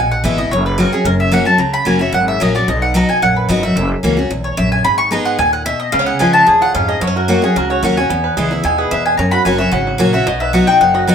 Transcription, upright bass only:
Already playing: A#1
0.24 G#1
0.51 F#1
1.05 F#1
1.58 C#2
1.86 F#1
2.12 G#1
2.41 A#1
2.68 B1
3.22 A#1
3.49 G#1
3.76 F#1
4.03 C#2
4.31 B1
4.58 A#1
4.85 G#1
5.38 D#2
5.93 C#2
6.21 C#2
6.48 D#2
6.75 F2
7.01 F#2
7.56 C#2
7.83 D#2
8.10 E2
8.37 C#2
8.64 D#2
8.91 E2
9.19 F#2
9.45 F#1
9.72 G#1
10.00 A#1
10.26 B1
10.81 F#1

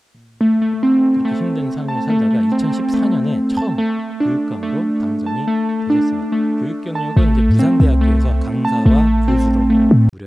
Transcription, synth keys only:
0.40 A3
0.61 A3
0.83 C4
1.25 A3
1.88 A5
2.10 A3
2.31 A3
2.52 C4
2.94 A3
3.57 A5
3.79 A3
4.00 A3
4.21 D4
4.63 A3
5.26 A5
5.47 A3
5.69 A3
5.90 D4
6.32 A3
6.95 A5
7.17 A3
7.38 A3
7.59 C4
8.01 A3
8.64 A5
8.86 A3
9.07 A3
9.28 C4
9.70 A3

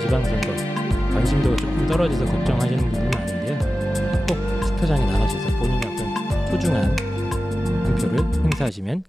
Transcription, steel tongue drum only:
0.24 G3
0.43 F4
0.57 G3
0.76 A3
1.10 C4
1.44 G3
1.77 F4
2.11 A3
2.25 F3
2.59 A#3
3.12 A3
3.79 G3
3.94 G3
4.27 G3
4.61 G3
5.62 G3
5.82 F4
5.96 G3
6.16 A3
6.49 C4
6.83 G3
7.17 F4
7.51 A3
7.65 F3
7.99 A#3
8.51 A3

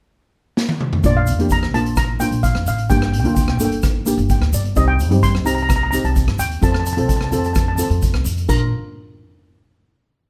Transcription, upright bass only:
1.04 A#1
1.38 F2
1.73 A#1
2.31 A#1
2.54 F2
2.66 A1
2.90 G1
3.24 D2
3.58 G1
4.17 G1
4.41 D2
4.53 G1
4.76 C2
5.10 G2
5.46 C2
6.04 C2
6.27 G2
6.38 D#2
6.62 F2
6.97 C2
7.32 F2
7.90 F2
8.14 C2
8.24 F2
8.49 A#1

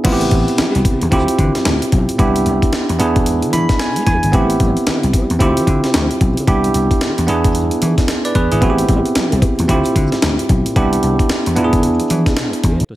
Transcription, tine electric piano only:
0.04 B3 C4 E4 F4
0.13 G4
1.11 C4 E4 F4 G4
2.18 B3 D4 E4 G4
2.98 B3 D4 E4 G#4
3.53 B5
3.80 G#5
4.07 G#5
4.32 B3 C4 E4 G4
5.39 C4 E4 F4 G4
6.47 B3 D4 E4 G4
7.27 B3 D4 E4 G#4
8.25 B4 D5
8.35 G#4 B4
8.52 E4 G#4
8.61 B3 C4 E4 F#4
8.70 G4
9.68 C4 E4 F4 G4
10.76 B3 D4 E4 G4
11.55 B3 D4 E4 F4
11.64 G#4

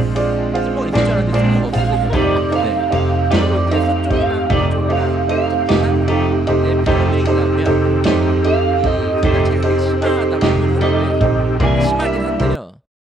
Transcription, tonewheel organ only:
Already playing: G#3 C4 D4 F4
2.12 A3 C4 D#4 G4
6.88 C4 D#4 G4 A4
11.60 G3 A#3 D4 E4

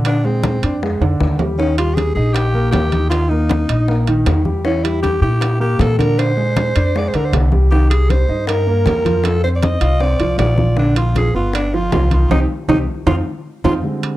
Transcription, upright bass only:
Already playing: A#2
0.63 F2
1.00 F2
1.20 D#2
2.15 A#1
2.73 D#2
3.69 A#1
4.26 E2
5.21 A#2
5.79 A#2
6.76 F2
7.14 D2
7.32 C2
8.29 G2
8.86 F2
9.81 C2
10.38 A#1
11.34 G1
11.92 C2
12.30 C2
12.68 C2
13.06 F2
13.64 F2

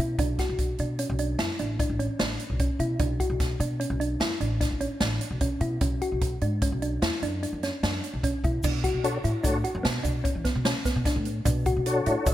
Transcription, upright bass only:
0.00 B2
0.19 B1
0.49 B1
0.79 B2
1.10 B1
1.40 F#2
1.60 A1
1.90 A1
2.20 A1
2.50 B1
2.79 B2
3.00 B1
3.30 B1
3.60 B2
3.90 B1
4.20 F#2
4.40 A1
4.71 A1
5.01 A1
5.31 B1
5.61 B2
5.81 B1
6.12 B1
6.42 G#2
6.72 B1
7.02 E2
7.22 F#2
7.53 F#2
7.83 F#2
8.14 B1
8.44 B2
8.64 B2
8.94 B2
9.24 A2
9.45 A2
9.75 F#2
9.85 B2
10.05 B2
10.35 E3
10.55 B2
10.96 B2
11.16 A2
11.46 B2
11.76 B2
12.06 A2
12.27 A2

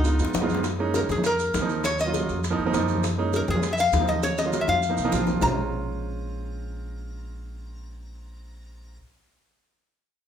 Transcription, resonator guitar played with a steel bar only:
Already playing: D#4
0.95 A#4
1.11 G#4
1.26 A#4
1.85 C#5
2.01 D#5
3.36 A#4
3.50 G#4
3.73 E5
3.80 F5
4.09 D#5
4.23 C#5
4.38 D#5
4.61 E5
4.69 F5
5.42 A#5

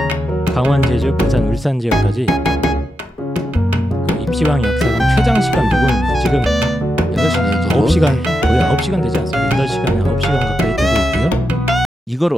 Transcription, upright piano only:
Already playing: C#3 C#4 C#5
0.28 F#3 F#4 A#4
0.65 C#3 C#4 C#5
1.02 F#3 F#4 A#4
1.20 C#3 C#4 C#5
1.92 D#4 F#4 G#4
2.28 C#4 F4 G#4
2.46 C#4 F4 G#4
2.63 C#4 F4 G#4
3.18 C#3 C#4 F4
3.55 A#2 A#3 A#4
3.91 C#3 C#4 F4
4.27 B2 B3 B4
4.45 B2 B3 B4
4.82 E3 E4 G4
5.00 C3 C4 C5
5.36 E3 E4 G4
5.72 B2 B3 B4
6.08 D3 D4 F#4
6.45 B2 B3 B4
6.81 D3 D4 F#4
7.18 B2 B3 B4
7.35 B2 B3 B4
7.71 D#3 D#4 F4
7.89 B2 B3 B4
8.25 D3 D4 E4
8.61 C#3 C#4 C#5
8.97 F#3 F#4 A#4
9.33 C#3 C#4 C#5
9.69 F#3 F#4 A#4
10.05 C#3 C#4 C#5
10.23 C#3 C#4 C#5
10.60 E3 E4 F#4
10.78 C#3 C#4 C#5
11.13 E3 E4 F#4
11.49 B2 B3 B4

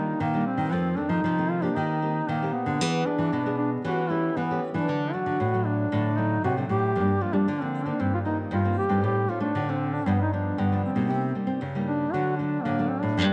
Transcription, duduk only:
Already playing: D#4
0.21 A#3
0.46 C4
0.98 D4
1.10 D#4
1.50 F4
1.63 D4
1.77 D#4
2.29 A#3
2.54 B3
3.06 D4
3.58 D4
3.85 F#4
4.10 E4
4.37 B3
4.74 D4
5.13 F#4
5.66 D4
6.18 D#4
6.44 F#4
6.69 G4
7.22 F4
7.34 D4
7.62 C4
7.86 D4
8.01 C4
8.14 F4
8.26 D#4
8.53 F4
8.78 G4
9.05 G4
9.29 F4
9.41 D4
9.70 C4
9.94 D4
10.08 B3
10.22 D#4
10.33 D4
10.59 B3
10.84 C4
11.12 C4
11.86 D4
12.12 F#4
12.37 D4
12.63 A#3
12.89 C4
13.01 D4

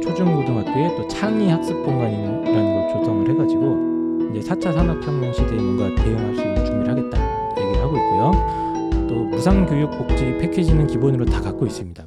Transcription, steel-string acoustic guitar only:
Already playing: E3 G#3
0.06 E2 B4
0.26 G4
0.47 E4
0.65 E3 D4
0.89 B4
1.09 G4
1.24 B2
1.28 E4
1.47 D4
1.67 B4
1.84 E3
1.88 G4
2.08 E4
2.23 G#3 D4
2.43 E2 E4
2.83 B3
3.02 E3
3.61 B2
4.20 E3
4.60 B3 C#5
4.80 B2 G#4
5.02 F#4
5.22 C#5
5.38 B3 G#4
5.58 F#4
5.79 C#5
5.97 B2 G#4
6.18 F#4
6.38 D#4
6.56 B3
6.97 B3
7.16 A2 C#4 G4 A4
7.56 G4 B4
7.75 E3
7.95 A4
8.34 E3
8.75 G4
8.93 G2
9.31 F#2 B4
9.50 E2 G#3 D4
9.92 B4
10.10 E3 G#4
10.68 B2
11.28 G#2
11.67 A2

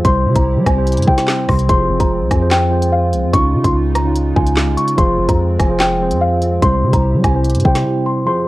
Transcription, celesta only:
0.05 C6
0.36 A#5
0.66 G#5
1.07 G5
1.49 C6
1.69 C6
2.00 A#5
2.31 G#5
2.51 G5
2.92 F5
3.33 C#6
3.64 C6
3.95 A#5
4.36 G#5
4.77 C#6
4.98 C6
5.29 A#5
5.59 G#5
5.80 G5
6.21 F5
6.62 C6
6.93 A#5
7.24 G#5
7.65 G5
8.06 C6
8.27 C6

